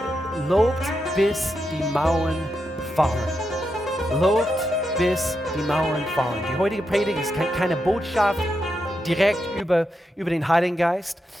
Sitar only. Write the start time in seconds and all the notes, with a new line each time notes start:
Already playing: C4
0.32 C5
0.56 C4
0.80 D#4
1.05 F4
1.56 D#4
1.81 D#4
2.05 F4
2.29 C5
2.54 C5
2.79 C5
3.02 D#4
3.15 F4
3.27 D#4
3.39 G#4
3.50 F4
3.62 A#4
3.74 G#4
3.86 C5
3.99 A#4
4.10 D#5
4.23 C5
4.36 F5
4.47 D#5
4.59 F5
4.72 D#5
4.83 A#4
4.95 C5
5.23 C5
5.45 G#4
5.57 A#4
5.70 F4
5.83 G#4
5.94 D#4
6.06 F4
6.19 C4
6.30 D#4
6.42 F4
6.93 A#4
7.16 G#4
7.40 F4
7.64 C5
8.14 A#4
8.38 G#4
8.62 F4
8.85 C5
9.10 C5
9.33 A#4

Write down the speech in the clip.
lobt bis die Mauern fallen. Lobt bis die Mauern fallen. Die heutige Predigt ist keine Botschaft direkt über, über den Heiligen Geist,